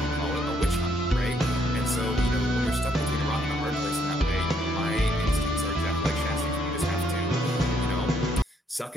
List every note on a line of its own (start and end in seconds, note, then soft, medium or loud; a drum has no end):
0.00 0.59 D2 medium
0.00 0.61 D3 medium
0.00 0.62 D4 loud
0.00 0.30 F#5 loud
0.35 1.11 E5 loud
0.61 1.08 F2 medium
0.61 1.10 F3 medium
0.61 1.10 F4 loud
0.61 kick loud
0.61 open hi-hat medium
1.11 1.38 B2 medium
1.11 1.39 B3 medium
1.11 1.40 B4 loud
1.11 1.40 F#5 loud
1.11 kick loud
1.40 2.14 B1 medium
1.40 2.16 B2 medium
1.40 2.17 B3 loud
1.40 1.86 E5 medium
1.40 snare loud
1.40 open hi-hat medium
1.91 2.66 F#5 loud
2.17 2.64 B1 medium
2.17 2.65 B2 medium
2.17 2.65 B3 medium
2.17 kick medium
2.17 open hi-hat medium
2.67 2.94 B1 medium
2.67 2.90 B2 medium
2.67 2.96 E5 medium
2.95 4.18 D2 medium
2.95 4.20 D3 loud
2.95 4.21 D4 loud
2.95 3.40 D5 medium
2.95 snare loud
2.95 open hi-hat medium
3.44 3.71 F#5 medium
3.73 4.23 E5 medium
3.73 open hi-hat medium
4.20 4.95 E2 medium
4.20 4.97 E3 medium
4.20 4.98 E4 medium
4.20 4.48 D5 medium
4.20 kick loud
4.50 6.42 D5 medium
4.50 snare loud
4.50 open hi-hat medium
4.98 5.26 A1 medium
4.98 5.26 A2 medium
4.98 5.27 A3 medium
4.98 kick medium
5.26 5.73 D2 medium
5.26 5.75 D3 medium
5.26 5.75 D4 loud
5.26 kick loud
5.26 open hi-hat medium
5.75 6.04 E2 medium
5.75 6.04 E3 medium
5.75 6.04 E4 medium
6.04 6.79 D2 medium
6.04 6.80 D3 medium
6.04 6.81 D4 loud
6.04 snare loud
6.04 open hi-hat medium
6.42 7.57 C#5 medium
6.81 7.28 F2 medium
6.81 7.29 F3 medium
6.81 7.30 F4 loud
6.81 snare medium
7.30 7.58 B2 medium
7.30 7.59 B3 medium
7.30 7.60 B4 medium
7.30 snare medium
7.46 snare medium
7.59 8.34 B1 medium
7.59 8.35 B2 medium
7.59 8.36 B3 loud
7.59 snare medium
8.09 snare medium
8.23 snare medium
8.36 8.42 B1 medium
8.36 8.42 B2 medium
8.36 8.42 B3 medium
8.36 kick loud
8.36 open hi-hat medium